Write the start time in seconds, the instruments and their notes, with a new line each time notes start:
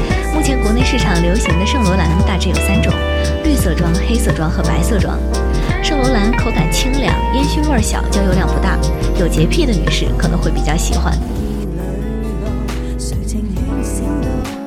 Already playing: tine electric piano A#3 D#4 F4 G4 C5 D#5
0.06 analog synth bass A1, tine electric piano A3 D4 E4
0.10 analog synth pad D3 A3 B3 G4, pedal steel guitar G4, tine electric piano G4 B4, kalimba D5, kick, shaker
0.45 kalimba B4, high conga, shaker
0.65 shaker
0.80 pedal steel guitar A4, kalimba D5, kick, shaker
1.00 high conga, low conga
1.15 kalimba G4, shaker
1.35 shaker
1.46 pedal steel guitar C#5, kalimba D5, cross-stick
1.50 analog synth bass D2, pedal steel guitar B4, kick, high conga, shaker
1.84 kalimba B4, low conga, shaker
2.05 high conga, shaker
2.20 kalimba D5, kick, shaker
2.53 tine electric piano A3 D4 E4 G4 B4, kalimba B4, pedal steel guitar E5, shaker
2.74 muted conga, high conga, low conga, shaker
2.85 tine electric piano A3 D4 E4, kalimba D5, shaker
2.89 tine electric piano G4 B4, pedal steel guitar D5, kick
3.24 kalimba G4, high conga, shaker
3.44 analog synth bass B1, shaker
3.59 kalimba D5, kick, shaker
3.79 high conga, low conga
3.94 kalimba B4, shaker
4.14 shaker
4.29 kalimba D5, kick, cross-stick, high conga, shaker
4.49 low conga
4.62 tine electric piano A3 D4 E4 G4, kalimba B4, low conga, shaker
4.66 tine electric piano D5
4.84 high conga, shaker
4.99 kalimba D5, kick, shaker
5.31 analog synth pad D#3 G3 A#3 F4, tine electric piano A#3 D#4 F4 G4 C5, kalimba G4, shaker
5.54 analog synth bass F1, high conga, shaker
5.65 tine electric piano A#3 D#4 F4
5.69 analog synth bass F1, tine electric piano G4 C5, pedal steel guitar G4, kalimba D#5, kick, shaker
6.03 kalimba C5, high conga, shaker
6.24 shaker
6.33 pedal steel guitar A#4
6.39 pedal steel guitar A4, kalimba D#5, kick, shaker
6.58 high conga, low conga
6.73 kalimba C5, shaker
6.93 shaker
7.08 analog synth bass A#1, pedal steel guitar A#4, kalimba D#5, kick, cross-stick, high conga, shaker
7.43 kalimba G4, low conga, shaker
7.62 high conga, shaker
7.78 kalimba D#5, kick, shaker
8.10 tine electric piano A#3 D#4 F4 G4 C5, kalimba C5, shaker
8.32 muted conga, high conga, low conga, shaker
8.43 tine electric piano A#3 D#4 F4
8.48 tine electric piano G4 C5, kalimba D#5, shaker
8.82 kalimba C5, high conga, shaker
9.01 analog synth bass G1, low conga, shaker
9.17 kalimba D#5, shaker
9.37 high conga, low conga
9.52 kalimba G4, shaker
9.72 shaker
9.87 kalimba D#5, cross-stick, high conga, shaker
10.07 low conga
10.22 kalimba A#4, low conga, shaker
10.42 muted conga, high conga, shaker
10.57 kalimba G5, shaker
10.92 analog synth bass C2, kalimba F5, shaker
11.11 analog synth bass A#1, high conga, shaker
11.24 analog synth bass A1, analog synth pad D3 A3 B3 G4, tine electric piano A3 D4 E4
11.29 tine electric piano G4 B4
13.68 tine electric piano A3 D4 E4 G4 B4
14.03 tine electric piano A3 D4 E4, analog synth pad F#5
14.09 tine electric piano G4 B4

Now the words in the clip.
目前国内市场流行的圣罗兰大致有三种：绿色装、黑色装和白色装。圣罗兰口感清凉，烟熏味小，焦油量不大，有洁癖的女士可能会比较喜欢。